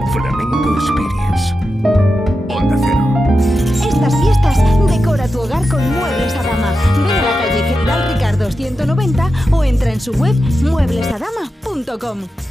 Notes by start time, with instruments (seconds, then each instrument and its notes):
Already playing: upright bass C2
0.01 grand piano A#5
0.20 grand piano C6
0.30 upright bass D2, grand piano D#6
0.51 grand piano D#3 A#3 D4 C#6
0.63 upright bass D#2, grand piano D6
0.77 grand piano D#6
0.88 grand piano D6
0.96 upright bass G2, grand piano C6
1.18 grand piano G#5
1.29 upright bass F2, grand piano G5
1.61 upright bass A2
1.84 grand piano G3 A3 D#4 D#5
1.95 upright bass G2, grand piano D5
2.15 grand piano A4, muted upright bass stroke
2.26 upright bass F2
2.50 grand piano G#5
2.59 upright bass A#1, grand piano G#3 C4 D4
2.83 grand piano A#5
2.92 upright bass C2, grand piano G#5
3.15 grand piano F5
3.25 upright bass D2, grand piano G#3 B3 F4 G5
3.58 upright bass B1
3.80 grand piano G#5
3.90 upright bass C2, grand piano D#3 A#3 D4
4.13 grand piano A#5
4.22 upright bass G1
4.27 grand piano G#5
4.46 grand piano G5
4.55 upright bass F1, grand piano G3 A3 D#4
4.59 grand piano A5
4.88 upright bass A1
5.20 upright bass A#1
5.53 upright bass C2
5.76 saxophone section G#3 D4 F4 C5
5.86 upright bass D2, saxophone section G#3 D4 F4 A#4
6.08 saxophone section G#3 D4 F4 C5
6.18 upright bass F2
6.42 saxophone section A#3 F4 G4 C#5
6.51 upright bass D#2
6.75 saxophone section C#4 G4 A#4 D#5
6.84 upright bass G2
7.07 saxophone section F4 A#4 C#5 G5
7.16 upright bass F2, saxophone section A#4
7.20 saxophone section C#4 G4 F5
7.41 saxophone section A#3 F4 G4 C#5
7.50 upright bass D#2
7.73 saxophone section C#4 G4 A#4 D#5
7.83 upright bass A#1, saxophone section D4 G#4 C5 F5
8.15 upright bass G1
8.48 upright bass G#1
8.81 upright bass C2
9.14 upright bass F1
9.47 upright bass G#1
9.80 upright bass A#1
10.01 muted upright bass stroke
10.13 upright bass C2
10.46 upright bass D#2
10.78 upright bass F2
10.99 saxophone section A#3 F4 G4 C#5